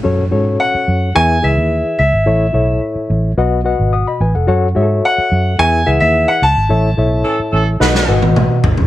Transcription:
<<
  \new Staff \with { instrumentName = "Grand piano" } { \time 4/4 \key e \major \tempo 4 = 108 r4 fis''4 gis''8 e''4 e''8~ | e''4 r2. | r4 fis''4 gis''8 e''16 e''8 fis''16 a''8~ | a''4. r2 r8 | }
  \new Staff \with { instrumentName = "Reed electric piano" } { \time 4/4 \key e \major << { r1 | r2. <fis'' dis'''>16 <dis'' b''>16 <b' gis''>16 <a' fis''>16~ | <a' fis''>16 r2. r8. | r1 | } \\ { <cis' fis' a' cis''>8 <cis' fis' a' cis''>4. <e' gis' b' e''>8 <e' gis' b' e''>4 r8 | <e' a' cis'' e''>8 <e' a' cis'' e''>4. <fis' b' dis'' fis''>8 <fis' b' dis'' fis''>4 r8 | <fis' a' cis'' fis''>8 <fis' gis' a' cis'' e''>4. <e' gis' b' e''>8 <e' gis' b' fis''>4 r8 | <e' a' cis'' e''>8 <e' a' cis'' e''>4. <fis' b' dis'' fis''>8 <fis' b' dis'' fis''>4 r8 | } >> }
  \new Staff \with { instrumentName = "Reed electric piano" } { \clef bass \time 4/4 \key e \major r2 e4. r8 | a,4. r8 b,4. r8 | r2 e4. r8 | a,4. r8 b,4. r8 | }
  \new Staff \with { instrumentName = "Horn section" } { \time 4/4 \key e \major r1 | r1 | r1 | r4 <e cis' a'>16 r16 <e cis' a'>16 r16 <fis dis' b'>8. r4 r16 | }
  \new Staff \with { instrumentName = "Fingered electric bass" } { \clef bass \time 4/4 \key e \major fis,8 gis,8 r8 fis,8 e,8 cis,16 dis,8 r16 cis,16 gis,,16 | a,,8 b,,8 r8 a,,8 b,,8. gis,,8 r16 a,,16 f,,16 | fis,8 gis,8 r8 fis,8 e,8 cis,16 dis,8 r16 cis,16 gis,,16 | a,,8 b,,8 r8 a,,8 b,,8 gis,,16 a,,8 r16 gis,,16 f,,16 | }
  \new DrumStaff \with { instrumentName = "Drums" } \drummode { \time 4/4 r4 r4 r4 r4 | r4 r4 r4 r4 | r4 r4 r4 r4 | r4 r4 sn16 sn8 tommh16 toml8 tomfh16 tomfh16 | }
>>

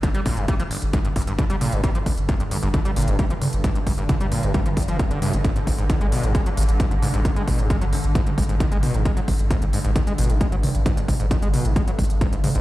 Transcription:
<<
  \new Staff \with { instrumentName = "Synth drone" } { \clef bass \time 4/4 \key c \minor \tempo 4 = 133 <g, d>1~ | <g, d>1~ | <g, d>1~ | <g, d>1~ |
<g, d>1~ | <g, d>1~ | <g, d>1 | }
  \new Staff \with { instrumentName = "Acid bass" } { \clef bass \time 4/4 \key c \minor d16 g16 bes,16 g,16 g16 f16 g,,16 r16 g,16 g,16 g,16 g,16 d16 g16 bes,16 g,16 | g16 f16 g,,16 r16 g,16 g,16 g,16 g,16 d16 g16 bes,16 g,16 g16 f16 g,,16 r16 | g,16 g,16 g,16 g,16 d16 g16 bes,16 g,16 g16 f16 f,16 f16 g,16 d16 g,16 f16 | aes,16 aes,16 aes,16 aes,16 ees16 aes16 ces16 aes,16 aes16 fis16 aes,,16 r16 aes,16 aes,16 aes,16 aes,16 |
ees16 aes16 ces16 aes,16 aes16 fis16 aes,,16 r16 aes,16 aes,16 aes,16 aes,16 ees16 aes16 ces16 aes,16 | aes16 fis16 aes,,16 r16 aes,16 aes,16 aes,16 aes,16 ees16 aes16 ces16 aes,16 aes16 fis16 aes,,16 r16 | aes,16 aes,16 aes,16 aes,16 ees16 aes16 ces16 aes,16 aes16 fis16 aes,,16 r16 aes,16 aes,16 aes,16 aes,16 | }
  \new Staff \with { instrumentName = "Sub bass" } { \clef bass \time 4/4 \key c \minor r8 g,,16 g,,16 r16 g,,16 r16 g,,16 r8 g,,16 g,,16 r16 g,,16 r16 g,,16 | r8 g,,16 g,,16 r16 g,,16 r16 g,,16 r8 g,,16 g,,16 r16 g,,16 r16 g,,16 | r8 g,,16 g,,16 r16 g,,16 r16 g,,16 r8 g,,16 g,,16 r16 g,,16 r16 g,,16 | r8 aes,,16 aes,,16 r16 aes,,16 r16 aes,,16 r8 aes,,16 aes,,16 r16 aes,,16 r16 aes,,16 |
r8 aes,,16 aes,,16 r16 aes,,16 r16 aes,,16 r8 aes,,16 aes,,16 r16 aes,,16 r16 aes,,16 | r8 aes,,16 aes,,16 r16 aes,,16 r16 aes,,16 r8 aes,,16 aes,,16 r16 aes,,16 r16 aes,,16 | r8 aes,,16 aes,,16 r16 aes,,16 r16 aes,,16 r8 aes,,16 aes,,16 r16 aes,,16 r16 aes,,16 | }
  \new DrumStaff \with { instrumentName = "Drums" } \drummode { \time 4/4 <hh bd>16 hh16 <hho bd>16 hh16 <hh bd>16 hh16 hho16 hh16 <hh bd>16 hh16 <hho bd>32 hh32 hh16 <hh bd>16 hh16 <hho toml>16 hh16 | <hh bd>16 hh16 <hho bd>16 hh16 <hh bd>16 hh16 hho16 hh16 <hh bd>16 hh16 hho32 hh32 hh16 <hh bd>16 hh16 <hho toml>16 hh16 | <hh bd>16 hh16 <hho bd>16 hh16 <hh bd toml>16 hh16 hho16 hh16 <hh bd>16 hh16 <hho bd>32 hh32 hh16 <hh bd>16 hh16 <hho toml>16 hh16 | <hh bd>16 hh16 <hho bd>16 hh16 <hh bd>16 hh16 hho16 hh16 <hh bd>16 hh16 hho32 hh32 hh16 <hh bd>16 hh16 <hho toml>16 hh16 |
<hh bd>16 hh16 <hho bd>16 hh16 <hh bd>16 hh16 hho16 hh16 <hh bd>16 hh16 <hho bd>32 hh32 hh16 <hh bd>16 hh16 <hho toml>16 hh16 | <hh bd>16 hh16 <hho bd>16 hh16 <hh bd>16 hh16 hho16 hh16 <hh bd>16 hh16 hho32 hh32 hh16 <hh bd>16 hh16 <hho toml>16 hh16 | <hh bd>16 hh16 <hho bd toml>16 hh16 <hh bd>16 hh16 <hho toml>16 hh16 <hh bd>16 hh16 <hho bd>32 hh32 hh16 <hh bd>16 hh16 <hho toml>16 hh16 | }
>>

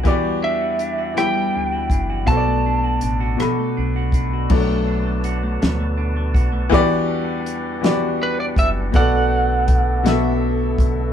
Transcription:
<<
  \new Staff \with { instrumentName = "Lead electric guitar" } { \time 6/8 \key e \minor \tempo 4. = 54 r8 e''4 g''4. | a''2 r4 | r2. | r2 b'16 d''16 e''8 |
fis''2 r4 | }
  \new Staff \with { instrumentName = "Grand piano" } { \time 6/8 \key e \minor <e b fis' g' d''>4 r8 <e g b e' e''>4 r8 | <b, b fis' a' c'' d''>4 r8 <b, b fis' a' b'>4 r8 | <fis a d'>2. | <e b fis' g' d''>4 r8 <e b fis' g' d''>4 r8 |
<b, b fis' a' d''>4 r8 <b, b fis' a' e''>4 r8 | }
  \new Staff \with { instrumentName = "Tonewheel organ" } { \time 6/8 \key e \minor r2. | r2. | <fis' b' d'' a''>2. | <e g d' fis''>2. |
<d a b a'>2. | }
  \new Staff \with { instrumentName = "Clean electric guitar" } { \time 6/8 \key e \minor e16 g16 d'16 fis'16 d'16 fis'16 e16 g16 d'16 fis'16 d'16 fis'16 | b,16 a16 d'16 fis'16 d'16 fis'16 b,16 a16 d'16 fis'16 d'16 fis'16 | b,16 a16 d'16 a16 fis'16 a16 b,16 a16 d'16 a16 fis'16 a16 | r2. |
r2. | }
  \new Staff \with { instrumentName = "Fingered electric bass" } { \clef bass \time 6/8 \key e \minor e,2 d,8 fis,,8 | b,,4 a,,8 r8 b,,4 | b,,4. d,4 b,,8 | e,2~ e,8 fis,,8 |
b,,2~ b,,8 b,,8 | }
  \new DrumStaff \with { instrumentName = "Drums" } \drummode { \time 6/8 <hh bd>4 hh8 <hh ss>4 <hh bd>8 | <hh bd>4 hh8 <hh ss>4 <hh bd>8 | <cymc bd>4 hh8 <hh sn>4 <hh bd>8 | <hh bd>4 hh8 <hh sn>4 <hh bd>8 |
<hh bd>4 <hh bd>8 <hh sn>4 <hh bd>8 | }
>>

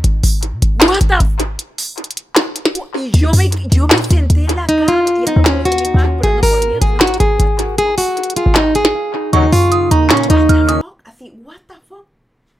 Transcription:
<<
  \new Staff \with { instrumentName = "Synth bell" } { \time 4/4 \key ees \minor \tempo 4 = 155 r1 | r1 | r1 | r1 |
r1 | r1 | des'''4 ees'''8 bes''8 des'''4 f'''8 ees'''8 | }
  \new Staff \with { instrumentName = "Nylon-string guitar" } { \time 4/4 \key ees \minor r1 | r1 | r1 | ees'8 f'4 ees'8 des'8 ges'4. |
aes'8 bes'4 aes'8 ges'8 aes'4. | aes'8 ges'4 f'8 ees'8 aes'4. | ees'8 f'4 ees'8 des'8 ees'4. | }
  \new Staff \with { instrumentName = "Ambient pad" } { \clef bass \time 4/4 \key ees \minor r1 | r1 | r1 | r1 |
r1 | r1 | <des ees bes ees'>1 | }
  \new Staff \with { instrumentName = "Brass ensemble" } { \clef bass \time 4/4 \key ees \minor r1 | r1 | r1 | r1 |
r1 | r1 | <ees, des ges>8 r2. r8 | }
  \new Staff \with { instrumentName = "808-style bass" } { \clef bass \time 4/4 \key ees \minor aes,,8 aes,,8. ces16 aes,,4 aes,,8 aes,,4 | r1 | ees,8 ges,4 ees,8 bes,8 ees,8 ees,4~ | ees,8. f,4 ees,4. ees,8. |
aes,,8 aes,,8. ces16 aes,,4 aes,,8 aes,,4~ | aes,,8. r4 aes,,4~ aes,,16 r4 | ees,8 ges,4 ees,8 bes,8 ees,8 ees,4 | }
  \new DrumStaff \with { instrumentName = "Drums" } \drummode { \time 4/4 hh8 hho8 hh8 hh8 \tuplet 3/2 { <hc hh sn>16 hh16 hh16 hh16 r16 r16 } hh8 hh8 | hh8 hho8 \tuplet 3/2 { hh16 hh16 hh16 hh16 r16 r16 } <hc hh sn>8 hh16 sn16 hh4 | hh8 hho8 hh8 hh8 \tuplet 3/2 { <hc hh sn>16 hh16 hh16 hh16 r16 r16 } hh8 hh8 | hh8 hh8 hh8 hh8 \tuplet 3/2 { <hc hh sn>16 r16 r16 hh16 hh16 hh16 } hh4 |
hh8 hho8 hh8 hh8 \tuplet 3/2 { <hc hh sn>16 hh16 hh16 hh16 r16 r16 } hh8 hh8 | hh8 hho8 \tuplet 3/2 { hh16 hh16 hh16 hh16 r16 r16 } <hc hh sn>8 hh16 sn16 r4 | hh8 hho8 hh8 hh8 \tuplet 3/2 { <hc hh sn>16 hh16 hh16 hh16 r16 r16 } hh8 hh8 | }
>>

